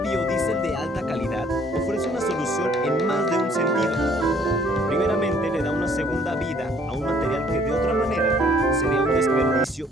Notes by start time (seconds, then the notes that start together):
0.04 C3 G3 C4 E5
0.28 E3 E4 C5
0.52 G3 C4 E5
0.76 C3 G3 E4 C5
1.01 A3 C4 E5
1.25 B3 E4 C5
1.48 C3 C4 E4 E5
1.72 A2 F4
1.95 F2 G4
2.18 E2 B3 A4 C5 G5
2.41 G2 G4
2.64 B2 B4
2.86 C3 A4 E5
3.09 D3 G4
3.31 B2 E4
3.53 C3 A3 F4 D5 F5
3.75 A2 E4
3.98 F2 D4
4.21 E2 G3 E4 C5
4.43 F2 F4
4.65 G2 G4
4.88 F2 A4 D5
5.11 G2 F4
5.35 A2 E4
5.58 G2 B3 D4 B4 D5
5.84 A2
6.07 B2
6.30 D3 E5
6.54 C3 F5
6.78 D3 G5
7.00 C#3 A3 E4 E5
7.24 D3 G4
7.47 E3 A4
7.69 D3 B4 D5 F5
7.93 C3 A4
8.17 A2 C5
8.38 B2 D4 E4 G5
8.62 C3 F4
8.85 D3 G4
9.06 C3 C4 A4 E5
9.28 D3 G4
9.52 B2 C5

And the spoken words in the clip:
biodiesel de alta calidad ofrece una solución en más de un sentido. Primeramente le da una segunda vida a un material que de otra manera sería un desperdicio